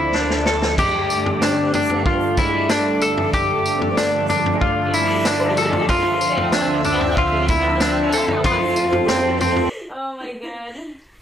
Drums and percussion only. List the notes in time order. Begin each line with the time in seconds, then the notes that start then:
0.14 snare
0.30 snare
0.46 snare
0.62 snare
0.78 kick, floor tom, tambourine, crash
1.10 tambourine
1.26 floor tom
1.42 snare, tambourine
1.74 floor tom, tambourine
1.90 floor tom
2.06 kick
2.37 kick, tambourine
2.69 snare, tambourine
3.02 tambourine
3.18 floor tom
3.34 kick, floor tom, tambourine
3.66 tambourine
3.82 floor tom
3.97 snare, tambourine
4.30 floor tom, tambourine
4.46 floor tom
4.62 kick
4.94 tambourine
5.25 snare, tambourine
5.57 tambourine
5.73 floor tom
5.89 kick, floor tom, tambourine
6.21 tambourine
6.37 floor tom
6.52 snare, tambourine
6.85 floor tom, tambourine
7.01 floor tom
7.17 kick
7.48 kick, tambourine
7.80 snare, tambourine
8.12 tambourine
8.28 floor tom
8.44 kick, floor tom, tambourine
8.76 tambourine
8.93 floor tom
9.08 snare, tambourine
9.41 floor tom, tambourine
9.56 floor tom